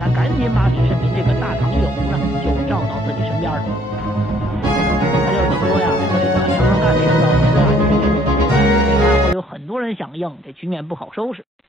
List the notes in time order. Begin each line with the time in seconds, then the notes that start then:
Already playing: F#4 F#5
0.04 B1 B2 D#4
0.17 B2 D#4
0.29 B1 B2 D#4
0.40 B2 D#4
0.52 B1 B2 D#4
0.64 B2 D#4
0.77 B1 B2 E4 G#4 E5
0.89 B2 E4
1.01 B1 B2 E4
1.13 B2 E4
1.25 B1 B2 E4
1.36 B2 E4
1.49 B1 B2 E4
1.60 B2 E4
1.72 C#2 C#3 C#4 F5
1.96 C#2 C#3 C#4
2.08 C#3 C#4
2.20 C#2 C#3 C#4
2.31 C#3 C#4
2.43 C#2 C#3 C#4
2.56 C#3 C#4
2.68 A1 A2 C#4 A4 E5
2.81 A2 C#4
2.93 A1 A2 C#4
3.05 A2 C#4
3.18 A1 A2 C#4
3.31 A2 C#4
3.42 A1 A2 C#4
3.54 A2 C#4
3.66 G#1 G#2 D#4 C5 F#5
3.91 G#1 G#2 D#4
4.03 G#2 D#4
4.15 G#1 G#2 D#4
4.27 G#2 D#4
4.40 G#1 G#2 D#4
4.52 G#2 D#4
4.63 C#2 C#3 F3 C#4 F4 G#4 C#5 F5 G#5
4.67 G#3
4.76 C#3 F3 C#4 G#4
4.87 C#2 C#3 F3 G#3 C#4 F4 C#5
4.99 C#3 F3 A#3 C#4 G#4 A#4 F#5 A#5
5.12 C#2 C#3 F3 C#4 F4 G#4 C#5
5.23 C#3 F3 G#3 C#4 F4
5.37 C#2 C#3 F3 C#4 F4 G#4 C#5
5.49 C#3 F3 B3 C#4 G#4 B4 G#5 B5
5.60 F#1 F#2 F#3 C#4 F#4 A4 C#5 F#5 A5
5.64 A3
5.73 F#2 F#3 C#4 F#4
5.86 F#1 F#2 F#3 A3 C#4 F#4 C#5
5.97 F#2 F#3 G#3 C#4 F#4 G#4 F5 G#5
6.09 F#1 F#2 F#3 C#4 F#4 C#5 F#5
6.22 F#2 F#3 A3 C#4
6.33 F#1 F#2 F#3 C#4 F#4 C#5
6.46 F#2 F3 F#3 C#4 F4 F#4 C#5 F5
6.58 B1 B2 D#3 F#3 B3 D#4 F#4 B4 D#5
6.70 B2 F#3 B3 D#4 F#4
6.82 B1 B2 F#3 B3 D#4 F#4 B4
6.94 B2 F#3 B3 D#4 F#4
7.05 B1 B2 F#3 B3 D#4 F#4 B4
7.17 B2 F#3 B3
7.22 B3 D#4
7.29 B1 B2 F#3 B3 D#4 F#4 B4
7.41 B2 F#3 B3 D#4 F#4
7.52 C#2 C#3 G#3 C#4 F4 G#4
7.66 C#2 C#3 G#3 C#4 F4
7.78 C#2 C#3 G#3 C#4 F4 G#4
7.90 C#2 C#3 G#3 C#4 F4
8.01 C#2 C#3 G#3 C#4 F4 G#4
8.14 C#2 C#3 G#3 C#4
8.26 C#2 C#3 G#3 C#4 F4 G#4
8.37 C#2 C#3 G#3 C#4 F4
8.49 C#2 C#3 F#3 A#3 C#4 F#4 A#4 F#5 A#5
8.74 F#4 A#4
8.97 G#3 F#4 G#4 A#4 F5 G#5
9.21 F#4 A#4